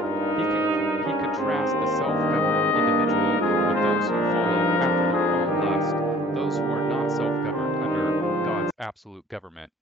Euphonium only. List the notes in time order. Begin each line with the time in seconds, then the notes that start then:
0.01 G2
0.35 G#2
0.70 G2
1.03 G2
1.37 G#2
1.71 D#2
2.05 G2
2.39 G#2
2.73 G2
3.07 G2
3.41 F2
3.75 G#2
4.09 A#2
4.44 G2
4.78 F2
5.13 F2
5.47 G2
5.82 A#2
6.17 G2
6.51 A#2
6.85 A#2
7.53 C3
7.87 G2
8.22 G#2
8.57 G2